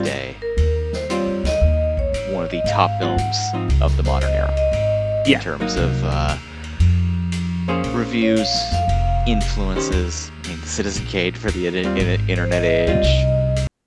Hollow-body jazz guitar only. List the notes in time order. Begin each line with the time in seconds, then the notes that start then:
1.10 G3 C4 F4
3.02 F#3 C4 F4
3.53 F3 C4 D#4
5.60 F#3 A#3 D#4
7.68 A#3 C#4 G#4 C5
9.76 D#3 C#4 G4 C5
11.84 G3 C4 F4
12.87 G3 C4 F4